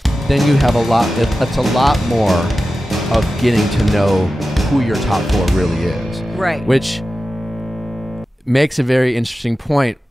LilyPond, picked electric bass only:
\new Staff \with { instrumentName = "Picked electric bass" } { \clef bass \time 4/4 \key d \lydian \tempo 4 = 179 a,,4 a,,8 a,,8 a,,4 e,8 a,8 | a,,8 a,,8 a,,8 a,,8 e,,4 fis,8 a,,8 | e,,4 e,,8 e,,8 e,,4 cis,8 d,8 | d,8 d,8 d,8 d,8 a,,4 b,8 d,8 |
a,,8 a,,2.~ a,,8~ | a,,1 | }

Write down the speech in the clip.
then you have a lot it, it's a lot more of getting to know who your top 4 really is. Right. Which makes a very interesting point.